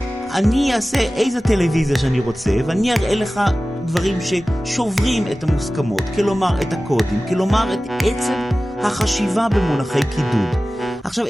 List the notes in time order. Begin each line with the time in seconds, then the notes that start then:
Already playing: B3 C#4 F#4
0.44 B3 C#4 F#4, kick
0.94 B3 C#4 F#4, finger snap, kick
1.45 B2 A3 B3 G4, kick
1.95 B2 A3 B3 G4, finger snap, kick
2.46 B2 A3 B3 E4, kick
2.96 B2 A3 B3 G4, finger snap, kick
3.46 B2 A3 D4 E4, kick
3.97 B2 A3 D4 E4, finger snap, kick
4.47 B2 A3 D4 E4, kick
4.98 B2 A3 D4 E4, finger snap, kick
5.48 B2 F#3 D4 E4, kick
5.98 B2 F#3 D4 E4, finger snap, kick
6.24 B5
6.49 B2 F#3 D4 E4 A5, kick
6.62 finger snap
6.74 G5
6.99 B2 F#3 D4 E4 F#5, finger snap, kick
7.25 E5
7.50 B2 B3 C#4 F#4, kick
7.88 B2
8.00 B3 C#4 F#4, finger snap, kick
8.13 B2
8.50 B3 C#4 F#4, kick
8.76 B2
9.01 B2 B3 C#4 E4, finger snap, kick
9.51 B2 A3 B3 G4, kick
9.90 B2
10.02 A3 B3 G4, finger snap, kick
10.15 B2
10.52 A3 B3 G4, kick
10.78 B2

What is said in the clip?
אני אעשה איזה טלוויזיה שאני רוצה, ואני אראה לך דברים ששוברים את המוסכמות, כלומר את הקודים, כלומר את עצם החשיבה במונחי קידוד. עכשיו,